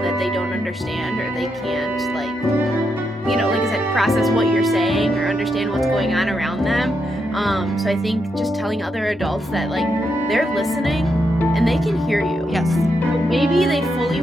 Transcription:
0.00 0.83 G2 soft
0.00 0.53 B3 soft
0.00 0.76 B3 soft
0.00 0.77 G4 soft
0.00 0.77 D5 soft
0.53 0.61 A3 soft
0.80 1.59 B1 soft
0.80 1.35 B3 soft
1.33 1.61 C4 soft
1.62 2.42 B3 soft
1.62 2.40 B3 soft
1.62 2.40 G4 soft
1.62 2.40 D5 soft
2.43 3.22 A2 soft
2.43 3.21 C4 soft
2.43 2.70 D4 soft
2.43 3.21 F#4 soft
2.43 3.21 D5 soft
2.71 2.79 E4 soft
2.97 3.05 F#4 soft
3.25 4.04 G2 soft
3.25 4.03 B3 soft
3.25 3.53 G4 medium
3.25 4.03 G4 soft
3.25 4.03 D5 soft
3.52 3.81 A4 soft
3.80 4.07 G4 medium
4.06 4.87 A2 soft
4.06 4.85 C4 soft
4.06 4.92 E4 medium
4.06 4.86 F#4 soft
4.06 4.86 C5 soft
4.89 5.70 B1 soft
4.89 5.69 G3 soft
4.89 5.74 D4 soft
4.89 5.69 G4 soft
4.89 5.69 D5 soft
5.73 6.56 C2 soft
5.73 6.54 C4 soft
5.73 6.03 C4 medium
5.73 6.54 G4 soft
5.73 6.55 E5 soft
6.01 6.32 A3 soft
6.30 6.58 G3 soft
6.58 7.42 D2 soft
6.58 7.19 F#3 soft
6.58 7.41 C4 soft
6.58 7.41 D4 soft
6.58 7.42 D5 soft
7.17 7.47 A3 soft
7.45 8.30 G2 soft
7.45 8.33 G3 soft
8.33 9.16 B3 soft
8.33 9.16 D4 soft
8.33 9.17 D5 soft
9.20 10.81 D2 soft
9.20 9.28 F#3 soft
9.48 9.75 G3 soft
9.48 9.92 D4 soft
9.76 10.04 A3 soft
9.76 10.03 C#4 soft
9.76 9.96 A4 soft
10.02 10.59 B3 soft
10.02 10.47 D4 soft
10.31 10.74 D5 soft
10.57 10.85 A3 soft
10.57 10.78 A4 soft
10.84 11.64 C#2 soft
10.84 12.19 E3 soft
11.12 11.56 A3 soft
11.40 11.64 E4 soft
11.40 11.65 A4 soft
11.40 11.61 A4 soft
11.66 12.46 D2 soft
11.94 12.38 D4 soft
12.20 12.46 F#4 soft
12.20 12.41 A4 soft
12.20 12.46 A4 soft
12.48 14.06 E2 soft
12.48 12.78 G3 medium
12.75 13.02 A3 medium
12.75 13.19 E4 soft
13.02 13.10 B3 medium
13.02 13.30 D4 soft
13.02 13.22 B4 soft
13.30 13.83 C#4 medium
13.30 13.73 E4 soft
13.57 14.00 G4 soft
13.82 14.10 B3 soft
13.82 14.10 B3 medium
13.82 14.03 B4 soft
14.10 14.21 D#2 soft
14.10 14.21 F#3 medium

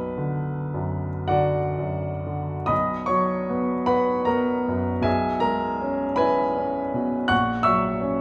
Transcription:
0.00 2.67 B1 soft
0.00 1.28 B4 soft
0.18 1.08 D3 soft
0.74 1.59 F#2 soft
1.28 2.08 D3 soft
1.28 2.66 F#4 soft
1.28 2.66 D5 soft
1.28 2.70 F#5 medium
1.79 2.54 F#2 soft
2.27 2.70 D3 soft
2.66 5.00 B1 soft
2.66 3.06 D#5 soft
2.66 3.06 B5 soft
2.66 3.08 D#6 medium
3.06 3.74 F#3 soft
3.06 3.85 C#5 soft
3.06 3.88 C#6 medium
3.50 4.14 B3 soft
3.86 4.52 F#4 soft
3.86 4.25 B4 soft
3.86 4.25 F#5 soft
3.86 4.28 B5 medium
4.25 4.90 B3 soft
4.25 5.01 A#4 soft
4.25 5.04 A#5 medium
4.68 5.06 F#2 soft
5.02 7.25 B1 soft
5.02 5.40 G#4 soft
5.02 5.40 E5 soft
5.02 5.42 G#5 medium
5.40 6.04 G#3 soft
5.40 6.14 A#4 soft
5.40 6.18 A#5 medium
5.82 6.42 C#4 soft
6.16 6.79 E4 soft
6.16 7.26 B4 soft
6.16 7.26 G#5 medium
6.16 7.29 B5 medium
6.58 7.17 C#4 soft
6.94 7.31 B2 soft
7.28 8.20 A#1 soft
7.28 7.63 F#5 soft
7.28 7.63 C#6 medium
7.28 7.65 F#6 medium
7.63 8.20 F#3 soft
7.63 8.20 E5 medium
7.63 8.20 C#6 medium
7.63 8.20 E6 medium
8.01 8.20 C#4 soft

